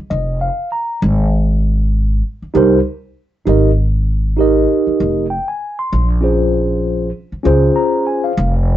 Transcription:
0, 0, Header, 1, 4, 480
1, 0, Start_track
1, 0, Tempo, 612245
1, 800, Time_signature, 4, 2, 24, 8
1, 6870, End_track
2, 0, Start_track
2, 0, Title_t, "Tine electric piano"
2, 0, Program_c, 0, 4
2, 81, Note_on_c, 0, 75, 70
2, 304, Note_off_c, 0, 75, 0
2, 323, Note_on_c, 0, 77, 73
2, 545, Note_off_c, 0, 77, 0
2, 564, Note_on_c, 0, 82, 67
2, 786, Note_off_c, 0, 82, 0
2, 1989, Note_on_c, 0, 63, 85
2, 1996, Note_on_c, 0, 67, 81
2, 2006, Note_on_c, 0, 70, 81
2, 2015, Note_on_c, 0, 72, 99
2, 2174, Note_off_c, 0, 63, 0
2, 2178, Note_off_c, 0, 67, 0
2, 2183, Note_off_c, 0, 70, 0
2, 2187, Note_off_c, 0, 72, 0
2, 2710, Note_on_c, 0, 63, 69
2, 2718, Note_on_c, 0, 67, 63
2, 2727, Note_on_c, 0, 70, 62
2, 2737, Note_on_c, 0, 75, 78
2, 2894, Note_off_c, 0, 63, 0
2, 2898, Note_off_c, 0, 67, 0
2, 2903, Note_off_c, 0, 70, 0
2, 2908, Note_off_c, 0, 75, 0
2, 3425, Note_on_c, 0, 63, 74
2, 3436, Note_on_c, 0, 67, 71
2, 3444, Note_on_c, 0, 70, 70
2, 3454, Note_on_c, 0, 75, 82
2, 4112, Note_off_c, 0, 63, 0
2, 4118, Note_off_c, 0, 67, 0
2, 4122, Note_off_c, 0, 70, 0
2, 4127, Note_off_c, 0, 75, 0
2, 4157, Note_on_c, 0, 79, 65
2, 4291, Note_off_c, 0, 79, 0
2, 4297, Note_on_c, 0, 80, 59
2, 4526, Note_off_c, 0, 80, 0
2, 4539, Note_on_c, 0, 84, 64
2, 4767, Note_off_c, 0, 84, 0
2, 4867, Note_on_c, 0, 61, 68
2, 4875, Note_on_c, 0, 65, 61
2, 4885, Note_on_c, 0, 68, 62
2, 4892, Note_on_c, 0, 72, 71
2, 5553, Note_off_c, 0, 61, 0
2, 5557, Note_off_c, 0, 65, 0
2, 5562, Note_off_c, 0, 68, 0
2, 5566, Note_off_c, 0, 72, 0
2, 5826, Note_on_c, 0, 61, 85
2, 5834, Note_on_c, 0, 65, 73
2, 5842, Note_on_c, 0, 68, 79
2, 5851, Note_on_c, 0, 72, 90
2, 6082, Note_on_c, 0, 82, 68
2, 6309, Note_off_c, 0, 82, 0
2, 6325, Note_on_c, 0, 80, 62
2, 6455, Note_off_c, 0, 80, 0
2, 6460, Note_on_c, 0, 77, 63
2, 6513, Note_off_c, 0, 61, 0
2, 6517, Note_off_c, 0, 65, 0
2, 6521, Note_off_c, 0, 68, 0
2, 6525, Note_off_c, 0, 72, 0
2, 6688, Note_off_c, 0, 77, 0
2, 6870, End_track
3, 0, Start_track
3, 0, Title_t, "Upright bass"
3, 0, Program_c, 1, 32
3, 83, Note_on_c, 1, 29, 89
3, 371, Note_off_c, 1, 29, 0
3, 802, Note_on_c, 1, 32, 98
3, 1730, Note_off_c, 1, 32, 0
3, 1998, Note_on_c, 1, 36, 87
3, 2182, Note_off_c, 1, 36, 0
3, 2718, Note_on_c, 1, 32, 87
3, 3648, Note_off_c, 1, 32, 0
3, 3921, Note_on_c, 1, 29, 80
3, 4210, Note_off_c, 1, 29, 0
3, 4646, Note_on_c, 1, 34, 90
3, 5572, Note_off_c, 1, 34, 0
3, 5842, Note_on_c, 1, 37, 86
3, 6024, Note_off_c, 1, 37, 0
3, 6565, Note_on_c, 1, 29, 96
3, 6870, Note_off_c, 1, 29, 0
3, 6870, End_track
4, 0, Start_track
4, 0, Title_t, "Muted upright bass strokes"
4, 1900, Note_on_c, 9, 29, 41
4, 1979, Note_off_c, 9, 29, 0
4, 3818, Note_on_c, 9, 29, 46
4, 3897, Note_off_c, 9, 29, 0
4, 5741, Note_on_c, 9, 29, 45
4, 5819, Note_off_c, 9, 29, 0
4, 6870, End_track
0, 0, End_of_file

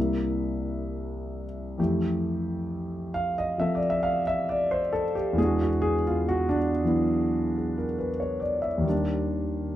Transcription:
0, 0, Header, 1, 2, 480
1, 0, Start_track
1, 0, Key_signature, -1, "major"
1, 0, Tempo, 925926
1, 926, Tempo, 896861
1, 927, Time_signature, 4, 2, 24, 8
1, 2846, Tempo, 869565
1, 5265, End_track
2, 0, Start_track
2, 0, Title_t, "Grand piano"
2, 0, Program_c, 0, 0
2, 0, Note_on_c, 0, 36, 44
2, 0, Note_on_c, 0, 48, 39
2, 0, Note_on_c, 0, 58, 42
2, 0, Note_on_c, 0, 64, 46
2, 0, Note_on_c, 0, 76, 59
2, 57, Control_c, 0, 64, 127
2, 747, Note_off_c, 0, 76, 0
2, 923, Note_on_c, 0, 41, 46
2, 927, Note_off_c, 0, 36, 0
2, 927, Note_on_c, 0, 52, 46
2, 928, Note_off_c, 0, 48, 0
2, 929, Note_on_c, 0, 57, 46
2, 930, Note_off_c, 0, 58, 0
2, 931, Note_off_c, 0, 64, 0
2, 932, Note_on_c, 0, 67, 58
2, 935, Control_c, 0, 64, 0
2, 1034, Control_c, 0, 64, 127
2, 1651, Note_on_c, 0, 77, 75
2, 1768, Note_off_c, 0, 77, 0
2, 1780, Note_on_c, 0, 75, 72
2, 1871, Note_off_c, 0, 75, 0
2, 1886, Note_on_c, 0, 53, 41
2, 1894, Note_on_c, 0, 76, 72
2, 1895, Note_on_c, 0, 60, 35
2, 1902, Note_on_c, 0, 69, 46
2, 1977, Note_on_c, 0, 74, 61
2, 1998, Note_off_c, 0, 76, 0
2, 2037, Note_off_c, 0, 74, 0
2, 2057, Note_on_c, 0, 76, 74
2, 2126, Note_on_c, 0, 77, 81
2, 2215, Note_off_c, 0, 76, 0
2, 2243, Note_off_c, 0, 77, 0
2, 2256, Note_on_c, 0, 76, 77
2, 2347, Note_off_c, 0, 76, 0
2, 2374, Note_on_c, 0, 74, 64
2, 2491, Note_on_c, 0, 72, 71
2, 2529, Note_off_c, 0, 74, 0
2, 2598, Note_off_c, 0, 69, 0
2, 2606, Note_on_c, 0, 69, 73
2, 2669, Note_off_c, 0, 72, 0
2, 2720, Note_off_c, 0, 67, 0
2, 2723, Note_off_c, 0, 69, 0
2, 2728, Note_on_c, 0, 67, 67
2, 2822, Note_on_c, 0, 40, 58
2, 2823, Note_off_c, 0, 67, 0
2, 2827, Note_off_c, 0, 52, 0
2, 2835, Note_on_c, 0, 52, 51
2, 2844, Note_off_c, 0, 53, 0
2, 2845, Note_off_c, 0, 41, 0
2, 2848, Note_off_c, 0, 57, 0
2, 2848, Note_on_c, 0, 56, 51
2, 2849, Note_off_c, 0, 60, 0
2, 2851, Note_on_c, 0, 68, 82
2, 2854, Control_c, 0, 64, 0
2, 2870, Note_on_c, 0, 62, 52
2, 2885, Note_on_c, 0, 66, 62
2, 2952, Control_c, 0, 64, 127
2, 2971, Note_off_c, 0, 66, 0
2, 2979, Note_on_c, 0, 66, 65
2, 3014, Note_off_c, 0, 68, 0
2, 3090, Note_on_c, 0, 68, 87
2, 3159, Note_off_c, 0, 66, 0
2, 3210, Note_off_c, 0, 68, 0
2, 3230, Note_on_c, 0, 65, 68
2, 3319, Note_off_c, 0, 65, 0
2, 3349, Note_on_c, 0, 66, 77
2, 3453, Note_off_c, 0, 62, 0
2, 3461, Note_on_c, 0, 62, 76
2, 3503, Note_off_c, 0, 66, 0
2, 3572, Note_off_c, 0, 62, 0
2, 3647, Note_off_c, 0, 52, 0
2, 3655, Note_on_c, 0, 52, 46
2, 3662, Note_on_c, 0, 54, 40
2, 3663, Note_on_c, 0, 59, 41
2, 3673, Note_on_c, 0, 64, 49
2, 4054, Note_on_c, 0, 68, 43
2, 4173, Note_on_c, 0, 70, 48
2, 4201, Note_off_c, 0, 68, 0
2, 4289, Note_on_c, 0, 71, 51
2, 4340, Note_off_c, 0, 70, 0
2, 4405, Note_on_c, 0, 73, 49
2, 4516, Note_on_c, 0, 74, 57
2, 4517, Note_off_c, 0, 71, 0
2, 4615, Note_off_c, 0, 73, 0
2, 4637, Note_on_c, 0, 76, 57
2, 4669, Note_off_c, 0, 74, 0
2, 4724, Note_on_c, 0, 39, 50
2, 4746, Note_on_c, 0, 51, 48
2, 4757, Note_off_c, 0, 40, 0
2, 4765, Note_off_c, 0, 52, 0
2, 4765, Note_on_c, 0, 55, 47
2, 4768, Note_off_c, 0, 54, 0
2, 4769, Note_off_c, 0, 59, 0
2, 4771, Note_off_c, 0, 56, 0
2, 4774, Note_off_c, 0, 64, 0
2, 4778, Control_c, 0, 64, 0
2, 4787, Note_on_c, 0, 62, 56
2, 4810, Note_off_c, 0, 76, 0
2, 4862, Control_c, 0, 64, 127
2, 5265, Note_off_c, 0, 39, 0
2, 5265, Note_off_c, 0, 51, 0
2, 5265, Note_off_c, 0, 55, 0
2, 5265, Note_off_c, 0, 62, 0
2, 5265, End_track
0, 0, End_of_file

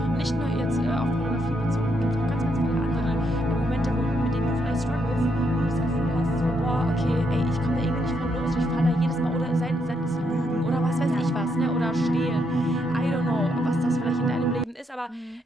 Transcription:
0, 0, Header, 1, 5, 480
1, 0, Start_track
1, 0, Key_signature, 3, "major"
1, 0, Tempo, 500000
1, 14052, End_track
2, 0, Start_track
2, 0, Title_t, "Singing bowl"
2, 0, Program_c, 0, 14
2, 0, Note_on_c, 0, 56, 58
2, 7888, Note_on_c, 0, 52, 64
2, 7892, Note_on_c, 0, 64, 60
2, 7908, Note_off_c, 0, 56, 0
2, 14052, Note_off_c, 0, 52, 0
2, 14052, Note_off_c, 0, 64, 0
2, 14052, End_track
3, 0, Start_track
3, 0, Title_t, "Ambient pad"
3, 0, Program_c, 1, 92
3, 0, Note_on_c, 1, 49, 55
3, 0, Note_on_c, 1, 52, 69
3, 0, Note_on_c, 1, 59, 64
3, 14052, Note_off_c, 1, 49, 0
3, 14052, Note_off_c, 1, 52, 0
3, 14052, Note_off_c, 1, 59, 0
3, 14052, End_track
4, 0, Start_track
4, 0, Title_t, "Synth drone"
4, 0, Program_c, 2, 95
4, 0, Note_on_c, 2, 33, 64
4, 0, Note_on_c, 2, 45, 64
4, 7886, Note_off_c, 2, 45, 0
4, 7888, Note_off_c, 2, 33, 0
4, 7897, Note_on_c, 2, 45, 74
4, 7900, Note_on_c, 2, 33, 68
4, 14052, Note_off_c, 2, 33, 0
4, 14052, Note_off_c, 2, 45, 0
4, 14052, End_track
5, 0, Start_track
5, 0, Title_t, "Impact"
5, 0, Program_c, 3, 103
5, 7895, Note_on_c, 3, 60, 77
5, 8096, Note_off_c, 3, 60, 0
5, 14052, End_track
0, 0, End_of_file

